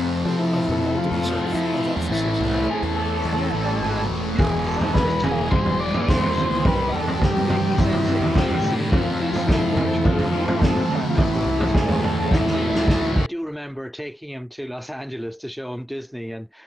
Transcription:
Already playing: F2 C3 F3 A3 C4 A4
0.25 F3
0.39 E4
0.68 F2
0.97 F4
1.11 F2
1.25 F2 C3 F3
1.47 F4
1.52 F2 C3 F3 E4
1.56 F3
1.96 E2
2.10 A1 A2 E3 A3 E4 A4
2.40 C2
2.70 G#4
2.82 E2
2.96 A4
3.25 E2
3.53 A1 A2 E3 A3
3.81 G#1 A2 E3
3.85 A3
4.10 E1
4.37 E1 E2 B2 E3 G#3 G#4, kick, floor tom
4.68 A4
4.80 E2, floor tom
4.94 B4, kick, snare, floor tom
5.22 E1 G#4, floor tom, mid tom
5.51 C5, kick, floor tom
5.65 E1, floor tom
5.79 B2 E3 D5
5.83 E2
5.94 floor tom
6.02 D5
6.08 E2 B2 E3 C5, kick, snare
6.23 floor tom
6.37 mid tom
6.50 D2
6.64 C2 C3 G3 C4 G4 B4, kick, floor tom
6.92 E2 A4
7.08 floor tom
7.21 G4, kick, snare, floor tom
7.35 G2, floor tom
7.50 floor tom, mid tom
7.78 G2 E4, kick, floor tom
7.92 floor tom, mid tom
8.06 C3 G3 C4, floor tom
8.20 E2, floor tom
8.34 C3 G3 C4 G4, kick, snare, mid tom
8.51 floor tom
8.63 A2, mid tom
8.90 F2 C3 F3 A3 C4 F4 A4, kick, floor tom
9.33 F3 F4, floor tom
9.46 E4, kick, floor tom
9.50 snare
9.75 F2, floor tom, mid tom
10.04 F4, kick, floor tom
10.18 F2, floor tom
10.32 F2 C3 F3
10.48 floor tom
10.59 F2 C3 F3 A4, kick, snare
10.64 F3
10.76 floor tom
10.90 mid tom
11.03 D3
11.10 F4
11.16 A1 A2 E3 A3 C4 E4 A4, kick, floor tom
11.45 C2
11.61 floor tom
11.74 G#4, kick, snare, floor tom
11.88 E2, floor tom
12.02 A4, floor tom, mid tom
12.31 E2 E4, kick, snare
12.47 snare
12.58 A2 E3 A3
12.73 D2, snare
12.86 A2 E3 A3, kick, snare
13.16 F1, kick

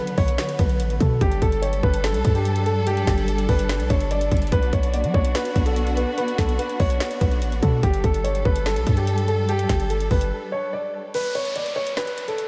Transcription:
Already playing: D3 F#3 B3 B4
0.07 closed hi-hat
0.18 B1 C#5, kick, open hi-hat
0.28 closed hi-hat
0.38 finger snap, snare, closed hi-hat
0.49 closed hi-hat
0.59 B1 B4, kick, closed hi-hat
0.69 closed hi-hat
0.80 A1, closed hi-hat
0.90 closed hi-hat
1.00 B2 A4, kick, closed hi-hat
1.21 G1 G3 D4 G4 A4, kick, closed hi-hat
1.32 closed hi-hat
1.42 G1 A4, kick, closed hi-hat
1.52 closed hi-hat
1.62 C#5, closed hi-hat
1.73 closed hi-hat
1.83 G1 B4, kick
1.94 closed hi-hat
2.04 A4, finger snap, snare, closed hi-hat
2.14 B1, closed hi-hat
2.25 G2, kick, closed hi-hat
2.35 G4, closed hi-hat
2.45 closed hi-hat
2.56 closed hi-hat
2.66 A4, closed hi-hat
2.87 G4, closed hi-hat
2.97 closed hi-hat
3.07 G1 G4, finger snap, kick, snare, closed hi-hat
3.18 closed hi-hat
3.28 A4, closed hi-hat
3.38 closed hi-hat
3.49 G1 B4, kick, open hi-hat
3.59 closed hi-hat
3.69 finger snap, snare, closed hi-hat
3.80 B1, closed hi-hat
3.90 G1 C#5, kick, closed hi-hat
4.00 closed hi-hat
4.11 D5, closed hi-hat
4.21 closed hi-hat
4.31 G1, kick, closed hi-hat
4.37 closed hi-hat
4.42 closed hi-hat
4.47 closed hi-hat
4.52 B1 B3 F#4 B4, kick, closed hi-hat
4.63 closed hi-hat
4.73 B1 C#5, kick, closed hi-hat
4.83 closed hi-hat
4.94 D5, closed hi-hat
5.04 F#3, closed hi-hat
5.14 B1 C#5, kick
5.25 closed hi-hat
5.35 B4, finger snap, snare, closed hi-hat
5.45 closed hi-hat
5.56 B1, kick, closed hi-hat
5.66 A4, closed hi-hat
5.76 closed hi-hat
5.87 closed hi-hat
5.97 B4, closed hi-hat
6.18 B4, closed hi-hat
6.28 closed hi-hat
6.38 B1 A4, finger snap, kick, snare, closed hi-hat
6.49 closed hi-hat
6.59 B4, closed hi-hat
6.69 closed hi-hat
6.80 B1 C#5, kick, open hi-hat
6.90 closed hi-hat
7.00 finger snap, snare, closed hi-hat
7.11 closed hi-hat
7.21 B1 B4, kick, closed hi-hat
7.32 closed hi-hat
7.42 A1, closed hi-hat
7.52 closed hi-hat
7.62 B2 A4, kick, closed hi-hat
7.83 G1 G3 G4 A4, kick, closed hi-hat
7.94 closed hi-hat
8.04 G1 A4, kick, closed hi-hat
8.14 closed hi-hat
8.24 C#5, closed hi-hat
8.35 closed hi-hat
8.45 G1 B4, kick
8.56 closed hi-hat
8.66 A4, finger snap, snare, closed hi-hat
8.76 B1, closed hi-hat
8.87 G2, kick, closed hi-hat
8.97 G4, closed hi-hat
9.07 closed hi-hat
9.18 closed hi-hat
9.28 A4, closed hi-hat
9.49 G4, closed hi-hat
9.59 closed hi-hat
9.69 G1 G4, finger snap, kick, snare, closed hi-hat
9.80 closed hi-hat
9.90 A4, closed hi-hat
10.00 closed hi-hat
10.11 G1 B4, kick, open hi-hat
10.21 closed hi-hat
10.52 C#5
10.73 D5
11.14 B4, closed hi-hat, downlifter
11.25 closed hi-hat
11.35 C#5, closed hi-hat
11.45 closed hi-hat
11.56 D5, closed hi-hat
11.66 closed hi-hat
11.76 C#5
11.87 closed hi-hat
11.97 B4, finger snap, snare, closed hi-hat
12.07 closed hi-hat
12.18 closed hi-hat
12.28 A4, closed hi-hat
12.38 closed hi-hat

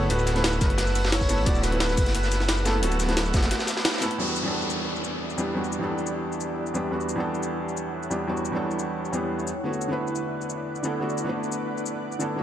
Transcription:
Already playing: A3 B3 E4 F#4 A4 B4 F#5 E6
0.09 D1 A3 B3 E4 F#4 B4, closed hi-hat, ride
0.19 ride, shaker
0.27 snare, closed hi-hat, ride, shaker
0.34 A3 B3 E4, snare, closed hi-hat
0.38 B4
0.44 snare, closed hi-hat, ride
0.53 shaker
0.61 F#1 B4, kick, snare, closed hi-hat, ride, shaker
0.70 closed hi-hat
0.78 snare, closed hi-hat, ride
0.87 snare, shaker
0.95 closed hi-hat, open hi-hat, shaker
1.04 snare, ride
1.12 C#5, snare, closed hi-hat
1.21 kick, open hi-hat, shaker
1.28 A3 B3 E4 A4, closed hi-hat, ride, shaker
1.38 A1, ride
1.45 D1 A3 B3 E4 F#4 D5, kick, closed hi-hat, ride
1.55 shaker
1.63 B4, snare, closed hi-hat, ride, shaker
1.70 A3 B3 E4, closed hi-hat
1.75 B4
1.80 snare, closed hi-hat, ride
1.89 snare, shaker
1.97 F#1, kick, closed hi-hat, open hi-hat, shaker
2.06 snare, closed hi-hat
2.15 B4, closed hi-hat, ride
2.23 snare, shaker
2.31 snare, closed hi-hat, ride, shaker
2.41 snare
2.48 snare, closed hi-hat, ride
2.58 shaker
2.65 A3 B3 E4 A4, snare, closed hi-hat, ride, shaker
2.82 D1 A3 B3 E4 F#4, closed hi-hat, ride
2.92 closed hi-hat, ride, shaker
2.99 snare, closed hi-hat, ride, shaker
3.06 A3 B3 E4, snare, closed hi-hat
3.11 B4
3.17 snare, closed hi-hat, ride
3.26 shaker
3.34 F#1, kick, snare, closed hi-hat, ride, shaker
3.38 snare, ride
3.42 snare, closed hi-hat, ride
3.51 snare, closed hi-hat, ride
3.59 snare, ride, shaker
3.67 snare, closed hi-hat, ride, shaker
3.77 snare, ride
3.85 snare, closed hi-hat, ride
3.89 snare, ride
3.94 snare, ride, shaker
3.98 A3 B3, snare, ride
4.02 E4 A4, closed hi-hat, ride, shaker
4.11 closed hi-hat
4.18 E2 G3 B3 D4 E4 F#4 G4 D5 F#5, downlifter
4.28 shaker
4.36 shaker
4.43 E2 G3 B3 D4
4.47 A4
4.62 shaker
4.70 shaker
4.96 shaker
5.04 shaker
5.30 shaker
5.37 E2 G3 B3 D4 G4, shaker
5.54 E2 G3 B3 D4 F#4
5.64 shaker
5.73 shaker
5.79 E2 G3 B3 D4
5.84 A4
5.98 shaker
6.07 shaker
6.32 shaker
6.41 shaker
6.67 shaker
6.74 E2 G3 B3 D4 G4, shaker
6.91 E2 G3 B3 D4 F#4 C#5
7.01 shaker
7.09 shaker
7.16 E2 G3 B3 D4
7.20 A4
7.35 shaker
7.43 shaker
7.69 shaker
7.77 shaker
8.03 shaker
8.10 E2 G3 B3 D4 G4, shaker
8.27 E2 G3 B3 D4 F#4
8.37 shaker
8.45 shaker
8.52 E2 G3 B3 D4
8.56 A4
8.71 shaker
8.79 shaker
9.05 shaker
9.12 E2 G3 B3 D4 G4, shaker
9.39 shaker
9.47 B4 D5 F#5, shaker
9.64 D3 A3 B3 E4 F#4
9.73 shaker
9.82 shaker
9.88 D3 A3 B3 E4
9.93 B4
10.08 shaker
10.16 shaker
10.42 shaker
10.50 shaker
10.76 shaker
10.83 D3 A3 B3 E4 A4, shaker
11.00 D3 A3 B3 E4 F#4
11.10 shaker
11.18 shaker
11.25 D3 A3 B3 E4
11.29 B4
11.44 shaker
11.52 shaker
11.78 shaker
11.86 shaker
12.12 shaker
12.19 D3 A3 B3 E4 A4, shaker
12.36 D3 A3 B3 E4 F#4

